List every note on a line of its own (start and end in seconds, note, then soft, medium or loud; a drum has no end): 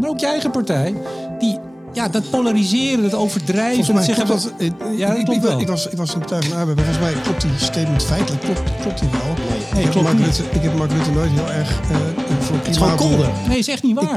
0.00 3.00 E3 medium
0.00 0.43 A3 medium
0.00 3.00 A3 medium
0.00 0.43 C4 medium
0.00 3.00 C4 medium
0.00 0.43 E4 medium
0.00 3.00 G4 medium
0.12 0.19 E5 medium
0.12 high conga medium
0.23 0.31 E5 medium
0.46 0.57 A3 medium
0.46 0.57 C4 medium
0.46 0.56 E4 medium
0.46 0.56 G4 medium
0.46 high conga medium
0.93 1.14 C5 medium
0.93 high conga medium
1.05 1.14 A3 medium
1.05 1.14 C4 medium
1.05 1.14 E4 medium
1.05 1.14 G4 medium
1.17 1.53 E5 medium
1.29 high conga medium
1.63 high conga medium
1.87 low conga medium
1.99 high conga medium
2.33 2.44 A3 medium
2.33 2.44 C4 medium
2.33 2.44 E4 medium
2.33 2.44 G4 medium
2.33 high conga medium
2.46 2.55 A3 medium
2.46 2.55 C4 medium
2.46 2.55 E4 medium
2.46 2.55 G4 loud
2.80 high conga medium
2.80 low conga medium
2.93 low conga medium
3.04 6.29 F3 medium
3.04 6.29 A#3 medium
3.04 6.29 D4 medium
3.04 4.89 G4 medium
3.04 3.24 D5 medium
3.17 high conga medium
3.50 high conga medium
3.74 low conga medium
3.87 3.94 E5 medium
3.87 high conga medium
3.98 4.06 E5 medium
4.21 4.32 G3 medium
4.21 4.32 A#3 medium
4.21 4.32 D4 medium
4.21 4.32 F4 medium
4.21 high conga medium
4.67 high conga medium
4.81 4.90 G3 medium
4.81 4.90 A#3 medium
4.81 4.90 D4 medium
4.81 4.90 F4 medium
4.91 6.31 F4 medium
5.05 high conga medium
5.15 5.35 E5 medium
5.37 high conga medium
5.61 5.81 D5 medium
5.61 low conga medium
5.75 high conga medium
6.09 6.19 G3 medium
6.09 6.19 A#3 medium
6.09 6.19 D4 medium
6.09 6.19 F4 medium
6.09 high conga medium
6.21 6.30 G3 medium
6.21 6.30 A#3 medium
6.21 6.30 D4 medium
6.21 6.30 F4 loud
6.78 6.97 A1 loud
6.78 10.50 E3 medium
6.78 10.50 A3 medium
6.78 6.90 A3 medium
6.78 10.50 C4 medium
6.78 12.38 G4 medium
6.78 6.99 D5 medium
6.78 kick loud
6.78 crash medium
6.78 ride medium
6.78 shaker medium
6.92 snare medium
6.92 high conga medium
6.92 shaker soft
7.02 7.45 A1 medium
7.02 ride medium
7.15 7.48 D4 medium
7.15 snare medium
7.15 shaker medium
7.25 snare loud
7.25 clap loud
7.25 ride medium
7.25 high conga medium
7.25 shaker medium
7.38 kick medium
7.38 shaker soft
7.49 7.59 A2 medium
7.49 7.61 E4 medium
7.49 ride medium
7.49 low conga medium
7.62 8.27 A2 loud
7.62 7.69 E5 medium
7.62 snare medium
7.62 high conga medium
7.62 shaker medium
7.72 7.80 E5 medium
7.72 ride medium
7.72 shaker medium
7.86 8.19 E4 medium
7.86 shaker soft
7.96 8.07 A3 medium
7.96 8.07 C4 medium
7.96 8.07 E4 medium
7.96 8.07 G4 medium
7.96 kick medium
7.96 ride medium
7.96 high conga medium
8.09 kick loud
8.09 shaker medium
8.20 8.26 G3 medium
8.20 snare loud
8.20 clap loud
8.20 ride medium
8.20 shaker medium
8.32 snare soft
8.32 shaker soft
8.43 8.55 A4 medium
8.43 8.64 C5 loud
8.43 snare medium
8.43 ride medium
8.43 high conga loud
8.56 8.64 D2 medium
8.56 8.65 A3 medium
8.56 8.65 C4 medium
8.56 8.65 E4 medium
8.56 8.65 G4 medium
8.56 ride soft
8.56 shaker medium
8.67 8.85 A1 loud
8.67 8.78 A3 medium
8.67 9.03 E5 medium
8.67 kick loud
8.67 ride medium
8.67 shaker medium
8.79 snare soft
8.79 high conga medium
8.79 shaker soft
8.90 9.32 A1 medium
8.90 ride medium
9.02 9.36 D4 medium
9.02 kick medium
9.02 shaker medium
9.13 snare loud
9.13 clap loud
9.13 ride medium
9.13 high conga medium
9.13 shaker medium
9.26 shaker soft
9.37 9.46 A2 medium
9.37 9.49 E4 medium
9.37 snare soft
9.37 ride medium
9.37 low conga loud
9.49 10.15 A2 loud
9.49 snare soft
9.49 high conga medium
9.49 shaker medium
9.60 open hi-hat medium
9.60 shaker medium
9.73 10.06 E4 medium
9.73 kick medium
9.73 shaker soft
9.84 9.94 A3 medium
9.84 9.94 C4 medium
9.84 9.94 E4 medium
9.84 9.94 G4 loud
9.84 snare loud
9.84 ride medium
9.84 high conga medium
9.96 10.05 A3 loud
9.96 10.05 C4 medium
9.96 10.05 E4 medium
9.96 10.05 G4 loud
9.96 shaker medium
10.07 10.14 G3 medium
10.07 clap loud
10.07 ride medium
10.07 shaker medium
10.20 snare medium
10.20 shaker soft
10.30 10.42 A4 medium
10.30 kick medium
10.30 ride medium
10.30 high conga medium
10.30 low conga medium
10.43 snare soft
10.43 low conga medium
10.43 shaker medium
10.53 10.71 G1 loud
10.53 13.55 F3 medium
10.53 10.65 G3 medium
10.53 13.55 A#3 medium
10.53 13.55 D4 medium
10.53 10.74 D5 medium
10.53 kick loud
10.53 ride medium
10.53 shaker medium
10.66 snare soft
10.66 high conga medium
10.66 shaker soft
10.77 11.20 G1 medium
10.77 ride medium
10.90 11.23 C4 medium
10.90 snare soft
10.90 shaker medium
11.01 snare loud
11.01 clap loud
11.01 ride medium
11.01 high conga medium
11.01 shaker medium
11.13 kick medium
11.13 shaker soft
11.23 11.34 G2 medium
11.23 11.36 D4 medium
11.23 ride medium
11.23 low conga medium
11.37 12.02 G2 loud
11.37 11.44 E5 medium
11.37 snare medium
11.37 high conga loud
11.37 shaker medium
11.47 11.56 E5 medium
11.47 ride medium
11.47 shaker medium
11.60 11.93 D4 medium
11.60 shaker soft
11.71 11.82 G3 medium
11.71 11.82 A#3 medium
11.71 11.82 D4 medium
11.71 11.82 F4 medium
11.71 kick medium
11.71 ride medium
11.71 high conga medium
11.84 kick medium
11.84 shaker medium
11.94 12.01 F3 medium
11.94 snare loud
11.94 clap loud
11.94 ride loud
11.94 shaker medium
12.07 snare soft
12.07 shaker soft
12.18 12.30 G4 medium
12.18 snare loud
12.18 ride medium
12.18 high conga medium
12.30 12.39 C2 medium
12.30 snare loud
12.30 ride medium
12.30 shaker medium
12.41 12.59 G1 loud
12.41 12.52 G3 medium
12.41 13.55 A4 medium
12.41 snare loud
12.41 ride medium
12.41 shaker medium
12.54 snare loud
12.54 ride medium
12.54 high conga medium
12.54 shaker soft
12.65 13.07 G1 medium
12.65 12.84 E5 loud
12.65 ride medium
12.77 13.11 C4 medium
12.77 kick loud
12.77 shaker medium
12.88 snare loud
12.88 clap loud
12.88 ride medium
12.88 high conga medium
12.88 shaker medium
13.01 shaker soft
13.11 13.21 G2 medium
13.11 13.24 D4 medium
13.11 13.31 D5 loud
13.11 snare soft
13.11 ride medium
13.11 low conga loud
13.24 13.55 G2 loud
13.24 snare soft
13.24 high conga medium
13.24 shaker medium
13.35 open hi-hat medium
13.35 shaker medium
13.47 13.55 D4 medium
13.47 kick medium
13.47 shaker soft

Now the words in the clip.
maar ook je eigen partij. Ja, dat polariseren, dat overdrijven. Dat klopt zeggen dat, we- ja, dat ik, klopt ik, wel. ik, was, ik was in de Partij van de Arbeid, maar volgens mij klopt die statement feitelijk klopt, klopt die wel. Nee. ik, Nee, heb klopt Mark niet. Rutte, ik heb Mark Rutte nooit heel erg eh, eh, voor een Het is gewoon klimaatdoel... kolder. Nee, is echt niet waar.